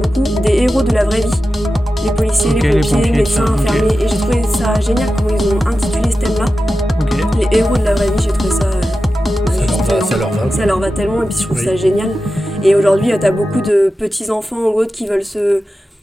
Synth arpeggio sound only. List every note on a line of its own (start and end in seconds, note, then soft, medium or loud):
0.04 0.12 E4 medium
0.15 0.22 G#3 medium
0.25 0.33 G#3 medium
0.36 0.44 E4 medium
0.47 0.55 G#3 medium
0.58 0.65 G#3 medium
0.68 0.76 E4 medium
0.79 0.87 G#3 medium
0.90 0.98 G#3 medium
1.01 1.08 E4 medium
1.11 1.19 G#3 medium
1.22 1.30 G#3 medium
1.32 1.40 E4 medium
1.44 1.51 G#3 medium
1.54 1.62 G#3 medium
1.65 1.72 E4 medium
1.75 1.83 G#3 medium
1.86 1.94 G#3 medium
1.97 2.05 E4 medium
2.08 2.15 G#3 medium
2.18 2.26 G#3 medium
2.29 2.37 E4 medium
2.40 2.48 G#3 medium
2.51 2.58 G#3 medium
2.61 2.69 E4 medium
2.72 2.80 G#3 medium
2.82 2.90 G#3 medium
2.93 2.96 G#3 loud
3.04 3.09 B3 medium
3.15 3.18 G#3 medium
3.25 3.31 G#3 medium
3.36 3.41 G#3 medium
3.47 3.55 G#3 medium
3.58 3.65 G#3 medium
3.68 3.76 E4 medium
3.79 3.87 G#3 medium
3.90 3.98 G#3 medium
4.01 4.08 E4 medium
4.11 4.19 G#3 medium
4.22 4.29 G#3 medium
4.32 4.40 E4 medium
4.43 4.51 G#3 medium
4.54 4.62 G#3 medium
4.65 4.72 E4 medium
4.75 4.83 G#3 medium
4.86 4.94 G#3 medium
4.97 5.05 E4 medium
5.08 5.15 G#3 medium
5.18 5.26 G#3 medium
5.29 5.37 E4 medium
5.40 5.47 G#3 medium
5.51 5.58 G#3 medium
5.61 5.69 E4 medium
5.72 5.80 G#3 medium
5.82 5.90 G#3 medium
5.93 6.01 E4 medium
6.04 6.12 G#3 medium
6.15 6.22 G#3 medium
6.25 6.33 E4 medium
6.36 6.44 G#3 medium
6.47 6.55 G#3 medium
6.58 6.65 E4 medium
6.68 6.76 G#3 medium
6.79 6.87 G#3 medium
6.90 6.98 E4 medium
7.00 7.08 G#3 medium
7.11 7.19 G#3 medium
7.22 7.29 E4 medium
7.32 7.40 G#3 medium
7.43 7.51 G#3 medium
7.54 7.62 E4 medium
7.65 7.72 G#3 medium
7.75 7.83 G#3 medium
7.86 7.94 E4 medium
7.97 8.05 G#3 medium
8.08 8.15 G#3 medium
8.18 8.26 E4 medium
8.29 8.37 G#3 medium
8.40 8.48 G#3 medium
8.51 8.58 E4 medium
8.61 8.69 G#3 medium
8.72 8.80 G#3 medium
8.82 8.90 E4 medium
8.93 9.01 G#3 medium
9.04 9.12 G#3 medium
9.15 9.22 E4 medium
9.26 9.33 G#3 medium
9.36 9.44 G#3 medium
9.47 9.55 E4 medium
9.58 9.65 G#3 medium
9.68 9.74 D#4 medium
9.79 9.84 G#3 medium
9.90 9.98 E4 medium
10.01 10.04 F#3 loud
10.11 10.16 G#4 loud
10.22 10.27 E4 medium
10.33 10.40 G#3 medium
10.44 10.51 G#3 medium
10.54 10.62 E4 medium
10.65 10.72 G#3 medium
10.75 10.83 G#3 medium
10.86 10.94 E4 medium
10.97 11.05 G#3 medium
11.08 11.15 G#3 medium
11.18 11.26 E4 medium
11.29 11.37 G#3 medium
11.40 11.48 G#3 medium
11.51 11.58 E4 medium
11.61 11.69 G#3 medium
11.72 11.80 G#3 medium
11.82 11.90 E4 medium
11.93 12.01 G#3 medium
12.04 12.12 G#3 medium
12.15 12.22 E4 medium
12.25 12.33 G#3 medium
12.36 12.44 G#3 medium
12.47 12.55 E4 medium
12.58 12.65 G#3 medium
12.68 12.76 G#3 medium
12.79 12.87 E4 medium
12.90 12.98 G#3 medium
13.01 13.08 G#3 medium
13.11 13.19 E4 medium
13.22 13.30 G#3 medium
13.32 13.40 G#3 medium
13.43 13.51 E4 medium
13.54 13.62 G#3 medium
13.65 13.69 G#3 medium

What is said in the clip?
beaucoup, des héros de la vraie vie. Les policiers, les les pompiers, les médecins, ça, infirmiers. Et j'ai trouvé ça génial comment ils ont intitulé ce thème-là. Les héros de la vraie vie, j'ai trouvé ça. euh, Ça leur va, ça leur va. ça leur va tellement et puis je trouve Oui. ça génial. Et aujourd'hui, tu as beaucoup de petits enfants ou autres qui veulent se